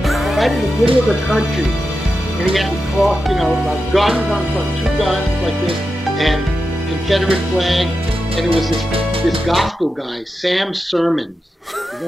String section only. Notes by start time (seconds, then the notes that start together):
0.05 F#4 E5 D6
3.25 B4 D5 B5
6.46 E5 B5
8.09 A4 C#6